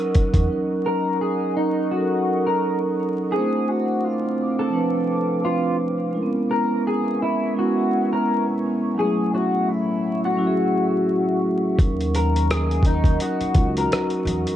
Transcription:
0.00 0.30 F#3 medium
0.00 0.31 C#4 medium
0.00 0.32 D#4 medium
0.00 0.32 A#4 loud
0.00 0.46 A#4 medium
0.00 0.46 D#5 medium
0.00 0.46 F#5 medium
0.00 0.44 C#6 medium
0.14 kick medium
0.14 closed hi-hat medium
0.34 0.47 E2 medium
0.34 kick medium
0.34 closed hi-hat soft
0.48 1.71 F#3 medium
0.48 1.72 C#4 medium
0.48 1.73 D#4 medium
0.48 3.28 A#4 medium
0.48 3.28 D#5 medium
0.48 3.28 F#5 medium
0.48 3.28 C#6 medium
0.52 1.74 A#4 medium
0.86 1.17 A#4 medium
1.21 1.52 G#4 medium
1.57 1.87 D#4 medium
1.90 3.13 F#3 medium
1.90 3.14 C#4 medium
1.90 3.15 D#4 medium
1.90 2.43 F#4 medium
1.94 2.00 A4 medium
2.01 3.19 A#4 medium
2.47 2.78 A#4 medium
3.30 4.54 C4 medium
3.30 6.11 C4 medium
3.30 4.55 D4 medium
3.30 3.38 E4 medium
3.30 3.68 G#4 medium
3.30 6.11 F5 medium
3.30 6.11 D6 medium
3.34 4.57 A3 medium
3.34 4.56 C5 medium
3.68 4.04 F#4 medium
4.04 4.55 F4 medium
4.59 5.40 A4 medium
4.70 5.94 F3 medium
4.70 5.95 C4 medium
4.70 5.96 D4 medium
4.75 5.97 B4 medium
5.45 5.76 F4 medium
6.11 7.36 G#3 medium
6.11 8.93 B3 medium
6.11 7.36 C#4 medium
6.11 7.37 E4 medium
6.11 8.93 E5 medium
6.11 8.93 G#5 medium
6.11 14.55 C#6 medium
6.16 6.22 A#4 medium
6.23 7.41 B3 medium
6.51 6.82 A#4 medium
6.87 7.18 G#4 medium
7.22 7.53 E4 medium
7.53 8.77 G#3 medium
7.53 8.78 C#4 medium
7.53 8.79 E4 medium
7.58 8.80 B3 medium
7.58 8.09 F#4 medium
8.13 8.43 A#4 medium
8.94 10.18 F#3 medium
8.94 11.76 A3 medium
8.94 10.19 C#4 medium
8.94 10.20 E4 medium
8.94 11.76 E5 medium
8.94 11.76 F#5 medium
8.99 10.21 A3 medium
8.99 9.29 G#4 medium
9.34 9.69 F#4 medium
9.69 10.20 E4 medium
10.25 11.76 F#4 medium
10.36 11.60 F#3 medium
10.36 11.60 C#4 medium
10.36 11.61 E4 medium
10.40 10.46 F#4 medium
10.47 11.65 G#4 loud
11.76 13.16 D#2 loud
11.76 13.00 F#3 medium
11.76 13.01 C#4 medium
11.76 13.02 D#4 medium
11.76 14.55 A#4 medium
11.76 14.55 D#5 medium
11.76 14.55 F#5 medium
11.76 kick loud
11.76 closed hi-hat medium
11.81 13.03 A#4 medium
12.01 closed hi-hat soft
12.15 12.47 A#4 medium
12.15 closed hi-hat medium
12.36 closed hi-hat soft
12.51 12.82 G#4 medium
12.51 cross-stick loud
12.51 closed hi-hat medium
12.71 closed hi-hat soft
12.83 13.17 D#4 medium
12.83 kick medium
12.83 closed hi-hat medium
13.04 kick medium
13.04 closed hi-hat soft
13.18 14.42 F#3 medium
13.18 14.43 C#4 medium
13.18 14.43 D#4 medium
13.18 closed hi-hat medium
13.22 13.73 F#4 medium
13.22 14.44 F#4 medium
13.40 muted upright bass stroke soft
13.40 closed hi-hat soft
13.55 13.85 C#2 medium
13.55 kick medium
13.55 closed hi-hat medium
13.77 14.08 A#4 medium
13.77 closed hi-hat medium
13.92 cross-stick loud
13.92 closed hi-hat medium
14.10 closed hi-hat soft
14.25 14.43 E2 medium
14.25 closed hi-hat medium
14.47 closed hi-hat soft

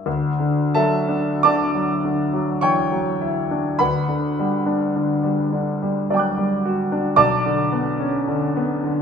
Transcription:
0.06 3.76 D2 soft
0.40 0.96 D3 soft
0.75 1.31 F#3 soft
0.75 1.40 A4 soft
0.75 1.40 E5 medium
0.75 1.43 A5 medium
1.09 1.62 D4 soft
1.43 1.93 D3 soft
1.43 2.60 D5 medium
1.43 2.60 A5 medium
1.43 2.63 D6 medium
1.74 2.22 F#3 soft
2.04 2.51 D3 soft
2.33 2.80 F#3 soft
2.61 2.92 E3 soft
2.61 3.76 C#5 medium
2.61 3.76 G5 medium
2.61 3.79 C#6 medium
2.91 3.39 F#3 soft
3.21 3.68 E4 soft
3.51 3.80 D4 soft
3.79 7.15 D2 soft
3.79 6.61 B4 medium
3.79 6.61 F#5 medium
3.79 6.64 B5 medium
4.08 4.55 D3 soft
4.39 4.85 G3 soft
4.66 5.13 D4 soft
4.96 5.42 D3 soft
5.23 5.70 G3 soft
5.52 5.98 D3 soft
5.82 6.27 G3 soft
6.10 6.38 F#3 soft
6.10 7.15 D5 soft
6.14 7.17 G5 soft
6.14 7.15 D6 soft
6.19 7.19 F#6 soft
6.37 6.81 G3 soft
6.65 7.08 F#4 soft
6.92 7.19 D4 soft
7.16 9.02 B1 medium
7.16 9.02 D5 medium
7.16 9.02 A5 medium
7.16 9.02 D6 medium
7.45 7.89 D3 soft
7.72 8.16 B3 soft
7.99 8.44 C#4 soft
8.28 8.71 D3 soft
8.56 9.00 B3 soft
8.84 9.02 D3 soft

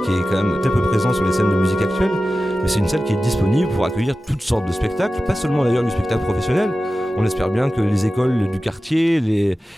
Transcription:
0.05 2.76 C#2 medium
0.05 2.80 F#3 medium
0.05 2.76 F#4 medium
0.05 2.79 A#4 medium
0.05 2.02 C#6 loud
2.00 2.81 A#5 medium
2.78 3.98 C#2 soft
2.78 4.00 G#3 soft
2.78 3.98 F4 soft
2.78 3.98 B4 soft
2.78 4.21 G#5 medium
4.51 8.55 F#2 medium
4.51 8.56 A#3 soft
4.51 8.56 F#4 soft
4.51 8.55 C#5 soft
4.51 8.56 F#5 medium

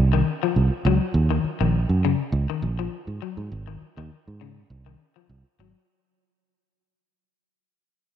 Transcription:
0.00 0.21 C2 loud
0.13 0.29 D#3 medium
0.43 0.59 F3 medium
0.56 0.69 C2 medium
0.85 0.98 C#2 loud
0.85 1.03 F#3 medium
1.14 1.39 D#2 loud
1.30 1.47 D#3 medium
1.44 muted fingered electric bass stroke soft
1.60 1.85 A#1 medium
1.60 1.77 D#3 medium
1.89 2.14 F#2 medium
2.05 2.21 C#3 medium
2.32 2.46 C#2 loud
2.50 2.66 D#3 medium
2.62 2.87 A#1 loud
2.79 2.95 F3 medium
3.07 3.19 G#2 medium
3.22 3.38 F#3 medium
3.37 3.49 G#2 medium
3.52 3.76 G#1 loud
3.67 3.84 D#3 medium
3.82 muted fingered electric bass stroke soft
3.97 4.09 D#2 loud
3.97 4.14 D#3 medium
4.28 4.63 G#2 medium
4.41 4.57 C#3 medium
4.70 4.94 C2 medium
4.86 5.02 D#3 medium
5.16 5.32 F3 medium
5.29 5.42 C2 medium
5.59 5.72 G#1 loud
5.59 5.76 F#3 medium

